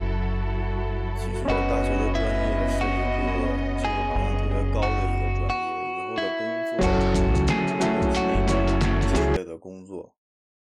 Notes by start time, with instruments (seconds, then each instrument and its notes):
Already playing: fingered electric bass F#1, upright piano F#3 C#4 A4 E5, string section F#3 E4 A4, synth drone F#4
1.45 fingered electric bass F#1, string section B3 C#4 D#5, upright piano C#4 D#5
1.50 clean electric guitar F#4, upright piano B4
2.15 clean electric guitar E4
2.81 clean electric guitar F#4
3.85 clean electric guitar G#4
4.15 fingered electric bass F#1
4.83 clean electric guitar F#4
5.50 clean electric guitar F#4
6.18 clean electric guitar E4
6.79 fingered electric bass F#1, upright piano F#3 C#4, string section F#3 A3 E4, kick, closed hi-hat, crash, maracas
6.83 upright piano E4 A4, clean electric guitar F#4
7.01 maracas
7.14 kick, closed hi-hat, maracas
7.34 fingered electric bass C#2, kick, maracas
7.47 clean electric guitar G#4, snare, closed hi-hat, maracas
7.68 maracas
7.80 upright piano F#3 A3 C#4 E4, snare, closed hi-hat, maracas
8.01 kick, maracas
8.15 clean electric guitar F#4, closed hi-hat, maracas
8.35 fingered electric bass F#1
8.47 upright piano F#3 C#4 E4 C#5, snare, closed hi-hat, maracas
8.68 closed hi-hat, maracas
8.81 snare, closed hi-hat, maracas
9.01 snare, maracas
9.13 fingered electric bass C#2, upright piano F#3 C#4 E4 G#4, snare, closed hi-hat, maracas